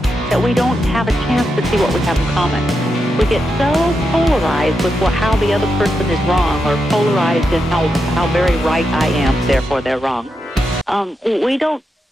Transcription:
0.04 fingered electric bass B1, overdriven electric guitar B2 F#3 B3 D#4, kick, closed hi-hat
0.08 overdriven electric guitar F#4
0.30 fingered electric bass B1, overdriven electric guitar B2 F#3, closed hi-hat
0.57 fingered electric bass D#2, overdriven electric guitar B2 F#3, snare, closed hi-hat
0.83 overdriven electric guitar B2 F#3, kick, closed hi-hat
1.10 fingered electric bass D2, overdriven electric guitar D3 A3 D4, kick, snare
1.14 overdriven electric guitar F#4
1.37 overdriven electric guitar D3 A3, snare
1.62 fingered electric bass E1, overdriven electric guitar E2 B2 E3 G#3 B3, snare
1.67 overdriven electric guitar G#4
1.77 snare
1.87 fingered electric bass C#2, overdriven electric guitar E2 B2, snare
2.03 snare
2.14 fingered electric bass D2, overdriven electric guitar D3 A3 D4, kick, crash
2.43 fingered electric bass D2, overdriven electric guitar F#3
2.69 fingered electric bass B2, overdriven electric guitar F#3, snare, open hi-hat
2.94 overdriven electric guitar D3 A3 D4
3.19 fingered electric bass E1, overdriven electric guitar E2 B2 E3, kick, open hi-hat
3.48 fingered electric bass A1, overdriven electric guitar G#4
3.74 fingered electric bass B1, overdriven electric guitar E4, snare, open hi-hat
4.00 fingered electric bass C#2, overdriven electric guitar E2 B2 E3 G#4
4.26 fingered electric bass B1, overdriven electric guitar B2 F#3 B3, kick, open hi-hat
4.54 overdriven electric guitar F#3
4.79 fingered electric bass B1, overdriven electric guitar F#3, snare, open hi-hat
5.05 fingered electric bass F#1, overdriven electric guitar B2 F#3 B3, kick
5.32 fingered electric bass G1, overdriven electric guitar G2 D3 G3, kick, open hi-hat
5.60 overdriven electric guitar G4
5.85 fingered electric bass G1, overdriven electric guitar D4, snare, open hi-hat
6.10 fingered electric bass C#2, overdriven electric guitar G2 D3 G3 G4
6.37 fingered electric bass D2, overdriven electric guitar D3 A3 D4, kick, open hi-hat
6.64 fingered electric bass D2, overdriven electric guitar A3
6.90 fingered electric bass B2, overdriven electric guitar D3, snare, open hi-hat
7.17 overdriven electric guitar D3 A3 D4
7.43 fingered electric bass E1, overdriven electric guitar E2 B2 E3, kick, open hi-hat
7.70 fingered electric bass A1, overdriven electric guitar G#4
7.95 fingered electric bass B1, overdriven electric guitar B3, snare, open hi-hat
8.22 fingered electric bass C#2, overdriven electric guitar E2 B2 E3 G#4
8.47 fingered electric bass B1, overdriven electric guitar B2 F#3 B3, kick, open hi-hat
8.74 overdriven electric guitar F#3
9.00 fingered electric bass B1, overdriven electric guitar F#3, snare, open hi-hat
9.25 fingered electric bass B1, overdriven electric guitar B2 F#3 B3, kick
9.41 snare
9.53 kick, crash
10.22 tonewheel organ B3 C4
10.28 tonewheel organ D4 E4
10.35 tonewheel organ F4 G4 A4
10.42 tonewheel organ B4 C5
10.48 tonewheel organ D5 E5
10.53 overdriven electric guitar B2 F#3, tonewheel organ F#4 B4 D#5 F5 F#5
10.57 fingered electric bass B1, overdriven electric guitar B2 F#3 B3 D#4 F#4, kick, crash
10.71 snare

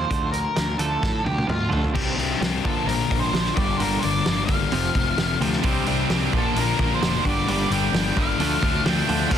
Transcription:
Already playing: lead electric guitar C5
0.10 picked electric bass D2, clean electric guitar D3 F3 A3, kick, closed hi-hat
0.32 clean electric guitar D3, lead electric guitar A#4, closed hi-hat
0.56 picked electric bass D2, clean electric guitar D3 F3, snare, closed hi-hat
0.78 picked electric bass D2, clean electric guitar D3 F3 A3, lead electric guitar A4, closed hi-hat
1.02 picked electric bass A2, clean electric guitar D3 F3, kick, snare
1.24 picked electric bass D2, clean electric guitar D3 F3, lead electric guitar G4, high tom
1.38 high tom
1.47 picked electric bass D2, clean electric guitar D3 F3, lead electric guitar F4, mid tom
1.69 picked electric bass D2, clean electric guitar D3 F3 A3, floor tom
1.84 floor tom
1.94 picked electric bass C2, distorted electric guitar C3 G3 C4 D4, kick, crash
2.17 picked electric bass C2, distorted electric guitar C3 G3 C4 D4, open hi-hat
2.41 picked electric bass C2, distorted electric guitar C3 G3 C4 D4, snare, open hi-hat
2.64 picked electric bass A#1, distorted electric guitar A#2 D3 F3 A#3 D4, lead electric guitar A4, kick, open hi-hat
2.87 picked electric bass A#1, distorted electric guitar A#2 D3 F3 A#3 D4, lead electric guitar A#4, open hi-hat
3.11 picked electric bass A#1, distorted electric guitar A#2 D3 F3 A#3 D4, kick, open hi-hat
3.19 lead electric guitar C5
3.33 picked electric bass A#1, distorted electric guitar A#2 D3 F3 A#3 D4, snare, open hi-hat
3.45 snare
3.54 picked electric bass G1, distorted electric guitar G2 D3 G3, lead electric guitar D5, kick, open hi-hat
3.58 distorted electric guitar A#3 D4
3.77 picked electric bass G1, distorted electric guitar G2 D3 G3, lead electric guitar A#4, open hi-hat
3.81 distorted electric guitar A#3 D4
3.99 distorted electric guitar G2, lead electric guitar D5, open hi-hat
4.04 picked electric bass G1, distorted electric guitar D3 G3 A#3 D4
4.26 picked electric bass G1, distorted electric guitar G2 D3 G3 A#3 D4, snare, open hi-hat
4.45 picked electric bass G1, distorted electric guitar G2 D3, lead electric guitar F5, kick, open hi-hat
4.50 distorted electric guitar G3 A#3 D4
4.72 picked electric bass F1, distorted electric guitar F2 C3 F3 A3 C4, open hi-hat
4.95 picked electric bass F1, distorted electric guitar F2 C3 F3 A3 C4, kick, open hi-hat
5.18 picked electric bass F1, distorted electric guitar F2 C3 F3 A3 C4, snare, open hi-hat
5.41 picked electric bass D2, distorted electric guitar F2 C3 F3 A3 C4, open hi-hat
5.53 snare
5.63 picked electric bass C2, distorted electric guitar C3 G3 C4 D4, kick, open hi-hat
5.86 picked electric bass C2, distorted electric guitar C3 G3 C4 D4, open hi-hat
6.10 picked electric bass C2, distorted electric guitar C3 G3 C4 D4, snare, open hi-hat
6.32 picked electric bass A#1, distorted electric guitar A#2 D3 F3 A#3 D4, kick, open hi-hat
6.38 lead electric guitar A4
6.55 picked electric bass A#1, distorted electric guitar A#2 D3 F3 A#3 D4, lead electric guitar A#4, open hi-hat
6.78 picked electric bass A#1, distorted electric guitar A#2 D3 F3 A#3 D4, kick, open hi-hat
6.94 lead electric guitar C5
7.02 picked electric bass F1, distorted electric guitar A#2 D3 F3 A#3 D4, snare, open hi-hat
7.24 picked electric bass G1, distorted electric guitar G2 D3 G3 A#3 D4, lead electric guitar D5, kick, open hi-hat
7.47 picked electric bass G1, distorted electric guitar G2 D3 G3 A#3 D4, lead electric guitar D5, open hi-hat
7.70 picked electric bass G1, distorted electric guitar G2 D3 G3 A#3 D4, lead electric guitar G5, open hi-hat
7.92 picked electric bass G1, distorted electric guitar G2 D3 G3 A#3 D4, snare, open hi-hat
8.15 picked electric bass G1, distorted electric guitar G2 D3 G3 A#3 D4, lead electric guitar F5, kick, open hi-hat
8.38 picked electric bass D2, distorted electric guitar D3 F3 A3 D4, open hi-hat
8.61 picked electric bass D2, distorted electric guitar D3 F3 A3 D4, kick, open hi-hat
8.84 picked electric bass D2, distorted electric guitar D3 F3 A3 D4, lead electric guitar G5, snare, open hi-hat
8.98 snare
9.07 picked electric bass D2, distorted electric guitar D3 F3 A3 D4, open hi-hat
9.30 picked electric bass F1, distorted electric guitar F3 A3 C4 F4 A4, tonewheel organ A4 C5 F5 C6, lead electric guitar F5, kick, crash

